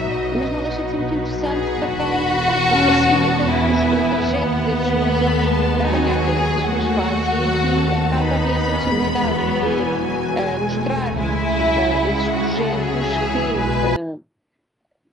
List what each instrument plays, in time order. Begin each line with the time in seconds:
Already playing: viola section F#3 D#4, violin section F#4 B4
0.10 double bass section B1, cello section B2, violin section D#5
0.53 viola section F#3 D#4, violin section F#4 B4
0.97 double bass section B1, cello section B2
1.41 viola section F#3 D#4, violin section F#4 G#4 B4
1.85 double bass section E1, cello section E2, violin section F#4 B5
2.68 viola section C#4, violin section A5
3.09 viola section B3
3.48 violin section E4 G#5
4.29 double bass section D#2, cello section D#2, violin section B3 F#5
5.09 viola section A3, violin section B5
5.47 viola section G#3, violin section A5
5.85 viola section F#3, violin section D#4 G#5
6.06 violin section F#4
6.24 violin section G#4
6.63 double bass section D#2, cello section D#2, viola section A3, violin section F#4 F#5
7.40 viola section F#3, violin section F#5
7.78 viola section A3, violin section A5
8.17 viola section B3, violin section D#4 B5
8.74 violin section C#4
8.90 double bass section E1, cello section E2, viola section G#3, violin section B3
9.27 viola section F#3
9.66 viola section E3, violin section G#5
10.03 viola section F#3
10.41 viola section G#3
10.79 viola section A3
11.17 double bass section C#2, cello section C#3, viola section G#3, violin section E4 G#5
11.58 viola section F#3
11.95 viola section G#3, violin section F#5
12.35 violin section F#4
12.56 violin section A4
12.75 viola section F#3, violin section G#4 E5
13.15 viola section E3
13.53 double bass section B1, cello section B2, viola section G#3, violin section B4 G#5